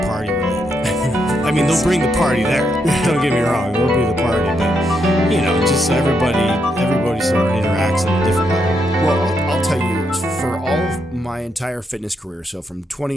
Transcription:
Already playing: E2
0.00 D3 D4 E5
0.14 F#5
0.27 D2 B3 D4 F#4 B4
0.42 F#3 E4 C5 C6
0.56 F#5
0.71 D3 A4 D5
0.85 B3 E4 B4 E5
1.00 E5 B5
1.14 F#3 B4 F#5
1.28 B3 D4 A4 A5
1.43 F#5 D6
1.57 E3 F#4 D5
1.72 C3 C4 E5
1.86 F#5
2.01 B3 F#4 B4
2.14 F#3 E4 C5 C6
2.29 F#5
2.43 D3 A4 D5
2.58 B3 E4 B4 E5
2.73 E5 B5
2.87 F#3 B4 F#5
3.02 B3 D4 A4 A5
3.15 F#5 D6
3.30 E3 F#4 D5
3.45 C3 C4 E5
3.60 F#5
3.74 E2 B3 D4 G4 A4
3.88 G3 F#4 B4 B5
4.03 F#5
4.17 E3 A4 D5
4.31 B3 F#4 A4 E5
4.46 E5 A5
4.60 G3 B4 F#5
4.75 B3 E4 G4 G5
4.90 F#5 D6
5.03 F#3 G4 D5
5.18 D3 D4 E5
5.33 F#5
5.47 B3 G4 A4
5.61 G3 F#4 B4 B5
5.77 F#5
5.89 E3 A4 D5
6.04 B3 F#4 A4 E5
6.20 E5 A5
6.34 G3 B4 F#5
6.48 B3 E4 G4 G5
6.63 F#5 D6
6.76 F#3 G4 D5
6.91 D3 D4 E5
7.06 F#5
7.19 F#2 C4 E4 F#4 A4 C5
7.34 F#3 E4 D5 D6
7.49 A5
7.63 D3 A4 E5
7.77 C4 E4 C5 E5
7.92 F#5 C6
8.06 F#3 C5 A5
8.21 C4 D4 A4 A5
8.35 A5 E6
8.50 E3 F#4 E5
8.63 C3 C4 E5 F#5
8.78 A5
8.92 C4 F#4 C5
9.07 F#3 E4 D5 D6
9.22 A5
9.36 D3 A4 E5
9.50 C4 E4 C5 E5
9.65 F#5 C6
9.79 F#3 C5 A5
9.94 C4 D4 A4 A5
10.08 A5 E6
10.22 E3 F#4 E5
10.37 C3 C4 E5 F#5
10.52 A5
10.65 E2 F#3 F#4 B4 G5

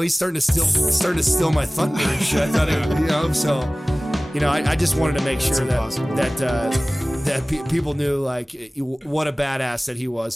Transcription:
0.49 D2 D3 F#3 A3 F#4, kick, closed hi-hat
0.62 mid tom
0.75 D2 A3 D4 F#4, closed hi-hat
0.88 D2
1.01 snare, closed hi-hat
1.14 D2
1.27 A3 D4 F#4, kick, closed hi-hat
1.40 D3
1.53 D2, kick, closed hi-hat
1.79 D3 A3 D4 F#4, closed hi-hat
1.92 A3 D4 E4
2.05 D2, snare, closed hi-hat
2.31 D2 A3 D4 F#4, closed hi-hat
2.44 A3 D4 F#4
2.57 D2 B3, kick, closed hi-hat
2.71 mid tom
2.83 D2 A3 D4 F#4, closed hi-hat
2.96 D2
3.09 snare, closed hi-hat
3.22 D2
3.36 A3 D4 F#4, closed hi-hat
3.49 D3
3.62 D2, closed hi-hat
3.88 D3 A3 D4 F#4, kick, closed hi-hat
4.01 A3 D4 F#4
4.14 D2, snare, closed hi-hat
4.40 D2 A3 D4 F#4, closed hi-hat
4.53 A3 D4 F#4
4.66 C2 E3 G3 C4 G4, kick, closed hi-hat
4.79 mid tom
4.92 C2 C4 E4 G4, closed hi-hat
5.05 C2
5.18 snare, closed hi-hat
5.31 C2
5.44 C4 E4 G4, kick, closed hi-hat
5.57 C3
5.70 C2, kick, closed hi-hat
5.96 C3 C4 E4 G4, closed hi-hat
6.09 C4 E4 G4
6.22 C2, snare, closed hi-hat
6.49 C2 C4 E4 G4, closed hi-hat
6.62 C4 E4 G4
6.75 C2, kick, closed hi-hat
6.88 mid tom
7.01 C2 C4 E4 G4, closed hi-hat
7.14 C2
7.27 snare, closed hi-hat
7.40 C2
7.53 C4 E4 G4, closed hi-hat
7.66 C3, mid tom
7.79 C2, kick, closed hi-hat
7.92 mid tom
8.05 C3 C4 E4 G4, kick, closed hi-hat
8.18 C4 E4 G4
8.31 C2, snare, closed hi-hat
8.57 C2 C4 E4 G4, snare, closed hi-hat
8.70 C4 E4 G4, snare

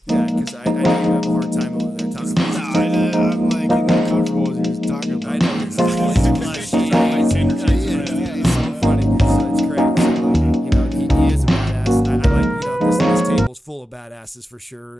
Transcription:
0.08 F3 G#3 A#3 D#4, closed hi-hat
0.28 closed hi-hat
0.47 closed hi-hat
0.65 F3 G#3 A#3 D#4, closed hi-hat
0.83 F3 G#3 A#3 D#4, snare, closed hi-hat
1.04 closed hi-hat
1.23 closed hi-hat
1.42 closed hi-hat
1.61 closed hi-hat
1.80 closed hi-hat
1.99 closed hi-hat
2.18 closed hi-hat
2.37 snare, closed hi-hat
2.56 closed hi-hat
2.74 F3 G#3 A#3 D#4, closed hi-hat
2.94 closed hi-hat
3.12 F3 G#3 A#3 D#4, closed hi-hat
3.32 closed hi-hat
3.51 closed hi-hat
3.69 F3 G#3 A#3 D#4, closed hi-hat
3.87 F3 G#3 A#3 D#4, snare, closed hi-hat
4.08 closed hi-hat
4.26 closed hi-hat
4.46 closed hi-hat
4.64 closed hi-hat
4.83 closed hi-hat
5.03 closed hi-hat
5.22 closed hi-hat
5.41 snare, closed hi-hat
5.60 closed hi-hat
5.78 F3 G#3 A#3 F4, closed hi-hat
5.97 closed hi-hat
6.15 B1 F#3 A#3 C#4 D#4, kick, closed hi-hat
6.35 closed hi-hat
6.54 closed hi-hat
6.73 F#3 A#3 C#4 D#4, closed hi-hat
6.91 F#3 A#3 C#4 D#4, snare, closed hi-hat
7.12 closed hi-hat
7.31 F#1, closed hi-hat
7.50 closed hi-hat
7.68 kick, closed hi-hat
7.88 closed hi-hat
8.07 closed hi-hat
8.25 muted fingered electric bass stroke, closed hi-hat
8.44 B1, snare, closed hi-hat
8.64 closed hi-hat
8.82 G#1 F#3 A#3 C#4 D#4, closed hi-hat
9.02 closed hi-hat
9.19 G#1 F#3 A#3 C#4 D#4, kick, closed hi-hat
9.40 closed hi-hat
9.59 closed hi-hat
9.77 F#3 A#3 C#4 D#4, closed hi-hat
9.95 F#3 A#3 C#4 D#4, snare, closed hi-hat
10.16 closed hi-hat
10.34 D#2, closed hi-hat
10.54 closed hi-hat
10.72 kick, closed hi-hat
10.92 closed hi-hat
11.09 C#2 F#3 A#3 C#4 D#4, kick, closed hi-hat
11.29 closed hi-hat
11.48 G#1, snare, closed hi-hat
11.67 closed hi-hat
11.85 F#3 A#3 C#4 F#4, closed hi-hat
12.05 closed hi-hat
12.23 C#2 F3 G#3 A#3 D#4 A#4, kick, closed hi-hat
12.43 closed hi-hat
12.62 B4, closed hi-hat
12.80 F3 G#3 A#3 D#4, closed hi-hat
12.98 F3 G#3 A#3 D#4 C#5, snare, closed hi-hat
13.19 closed hi-hat
13.38 G#1 A#4, closed hi-hat

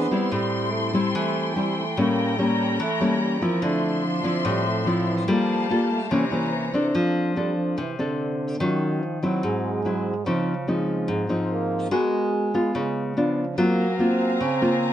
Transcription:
Already playing: E3 B3 D4 G#4 E5 C6
0.11 G3 C4 E4
0.32 A2 G3 E4 A4 G5
0.73 A3
0.94 G3 C4 E4
1.14 E3 A3
1.56 G3 C4 E4
1.77 A3
1.97 A2 G3 A#3 C#4 A4 A#5
2.39 G3 A#3 C#4
2.80 E3 A3
3.01 G3 A#3 C#4
3.21 G3
3.41 F3 A#3 C4 E4
3.62 D3 A3 D4 E5 C6
4.05 F3
4.24 F3 C4 E4
4.45 A2 G3
4.67 A3
4.86 F3 C4 E4
5.08 E3
5.28 F3 G3 A#3 F4 G4 A4 F5 A5
5.70 G3 A#3 F4 A4
5.92 A3
6.11 C3 E3 G3 A#3 C#4 E4 C5 C#5 A#5
6.31 E3 A#3 C#4
6.53 E3
6.74 C4 D4 A4
6.95 F3
7.36 G3 C4 D4 A4
7.56 F3
7.78 C3 E3
7.99 D3 C4 D4 A4
8.60 D#3 F#3 C#4 F4
9.02 F3
9.23 F#3 C4 E4
9.43 G#2 G#3
9.85 F#3 C4 E4
10.26 C#3 F3 C4 D#4
10.68 F3 G#3 C4 D#4
11.08 G#2
11.29 F3 C4 D#4
11.50 A#3
11.91 G#3 B3 F#4 A#4
12.54 B3 F4
12.75 C#3 G#3
13.17 F3 B3 D4 F4
13.58 F#3 A#3 C4 F4 C5 F5 G#5 A#5
13.99 A#3 C4 F4
14.41 C#3
14.61 A#3 C4 F4

